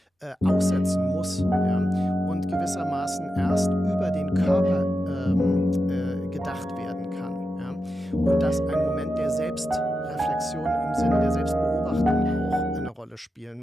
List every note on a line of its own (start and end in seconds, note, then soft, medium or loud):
0.41 1.36 F#2 soft
0.41 1.40 F#3 soft
0.41 1.44 A#3 soft
0.41 1.47 C#4 soft
0.47 1.49 G#4 soft
0.47 1.53 D#5 medium
1.38 3.34 F#2 soft
1.38 3.37 F#3 soft
1.45 3.41 A#3 soft
1.45 3.42 C#4 soft
1.51 3.44 G#4 soft
1.51 2.51 F#5 medium
2.52 3.49 F5 medium
3.36 4.30 F#2 soft
3.36 4.38 F#3 soft
3.43 4.37 A#3 soft
3.43 4.40 C#4 soft
3.48 4.43 G#4 soft
3.48 4.47 D#5 medium
4.32 5.24 F#2 soft
4.36 5.27 F3 soft
4.36 5.31 A#3 soft
4.41 5.34 C#4 soft
4.41 5.37 G#4 soft
4.47 5.42 C#5 medium
5.25 8.14 F#2 soft
5.25 8.15 F3 soft
5.32 8.17 A#3 soft
5.32 8.19 C#4 soft
5.38 8.21 G#4 soft
5.38 7.78 B4 medium
6.39 8.24 F5 soft
6.39 8.25 A#5 soft
6.44 8.26 C#6 soft
6.48 8.29 G#6 soft
8.13 10.96 D#2 soft
8.13 10.99 F3 soft
8.19 11.02 A#3 soft
8.19 11.04 C#4 soft
8.24 11.06 G#4 soft
8.24 8.75 C#5 medium
8.73 9.69 D#5 medium
9.71 10.18 F#5 medium
10.19 10.66 G#5 medium
10.65 11.11 F5 medium
10.98 11.90 D#2 soft
10.98 11.97 F3 soft
11.03 11.96 A#3 soft
11.03 11.99 C#4 soft
11.09 12.01 G#4 soft
11.09 12.05 D#5 medium
11.91 12.88 D#2 soft
11.91 12.89 F#3 soft
11.97 12.89 A#3 soft
12.01 12.89 C#4 soft
12.01 12.89 G#4 soft
12.06 12.51 F#5 medium
12.53 12.89 F#5 medium